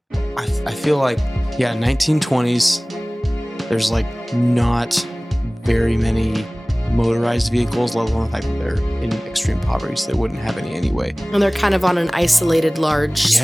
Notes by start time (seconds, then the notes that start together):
0.12 F3 G#3 C#4 F4 G#4, kick, closed hi-hat
0.47 F3 G#3 C#4 F4, kick, closed hi-hat
0.68 A#4
0.80 C#5, snare, closed hi-hat
1.16 F3 G#3 C#4 F4, kick, closed hi-hat
1.36 kick
1.50 C#5, closed hi-hat
1.71 snare
1.86 kick, closed hi-hat
2.04 F3 G#3 C#4 F4
2.21 snare, closed hi-hat
2.55 closed hi-hat
2.89 F3 G#3 C#4 F4 G#4, closed hi-hat
3.22 F3 G#3 C#4 F4, kick, closed hi-hat
3.44 A#4
3.59 C#5, snare, closed hi-hat
3.91 F3 G#3 C#4 F4 D#5, kick, closed hi-hat
4.27 C#5, closed hi-hat
4.62 F5, kick, closed hi-hat
4.80 F3 G#3 C#4 F4
4.97 snare, closed hi-hat
5.31 kick, closed hi-hat
5.64 C#2 F3 G#3 C#4 F4 G#4, kick, closed hi-hat
5.99 F3 G#3 C#4 F4, kick, closed hi-hat
6.18 A#4
6.32 C#5, snare, closed hi-hat
6.54 muted upright bass stroke
6.68 A#1 F3 G#3 C#4 F4, kick, closed hi-hat
6.88 kick
7.02 C#5, closed hi-hat
7.23 snare
7.38 G#1, kick, closed hi-hat
7.56 F3 G#3 C#4 F4
7.73 snare, closed hi-hat
8.07 D2, closed hi-hat
8.40 C#2 F3 G#3 C#4 F4 G#4, closed hi-hat
8.74 F3 G#3 C#4 F4, kick, closed hi-hat
8.95 A#4
9.10 C#5, snare, closed hi-hat
9.30 muted upright bass stroke
9.43 F2 F3 G#3 C#4 F4, kick, closed hi-hat
9.64 kick
9.79 C#5, closed hi-hat
10.13 C#2 F5, kick, closed hi-hat
10.32 F3 G#3 C#4 F4
10.49 snare, closed hi-hat
10.83 D2, kick, closed hi-hat
11.16 C#2 F3 G#3 C#4 F4 G#4, closed hi-hat
11.51 F3 G#3 C#4 F4, closed hi-hat
11.71 A#4
11.84 C#5, snare, closed hi-hat
12.06 muted upright bass stroke
12.19 A#1 F3 G#3 C#4 F4 D#5, closed hi-hat
12.54 C#5, closed hi-hat
12.75 snare
12.90 G#1 F5, closed hi-hat
13.08 F3 G#3 C#4 F4
13.25 closed hi-hat